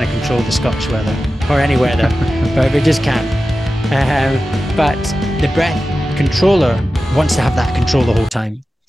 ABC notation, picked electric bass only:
X:1
M:4/4
L:1/8
Q:1/4=174
K:Dlyd
V:1 name="Picked electric bass" clef=bass
F,,, F,,, F,,, F,,, F,,, F,,, F,,,2 | E,,, E,,, E,,, E,,, E,,, E,,, G,,, A,,, | A,,, A,,, A,,, A,,, A,,, A,,, A,, =G,,, | =G,,, G,,, G,,, G,,, G,,, G,,, G,,, F,,, |
F,,, F,,, F,,, F,,, F,,, F,,, F,,2 | E,,, E,,, E,,, E,,, E,,, E,,, E,,, A,,, |]